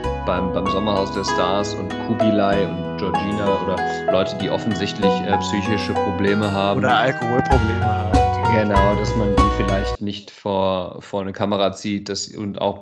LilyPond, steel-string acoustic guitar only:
\new Staff \with { instrumentName = "Steel-string acoustic guitar" } { \time 4/4 \key fis \mixolydian \tempo 4 = 96 << { <b b'>8 b8 e'8 gis'16 b'16 e'8 b'8 b8 e'8 | gis'8 b8 dis'16 fis'16 gis'8 fis'8 gis'4. | b'8 cis'8 gis'16 b'16 b'8 gis'16 ais'16 dis'4. | r1 | } \\ { cis4 gis4. gis,4. | e4 gis4. b,8 dis8 e8 | fis4 b4 dis4 dis8 e8 | r1 | } >> }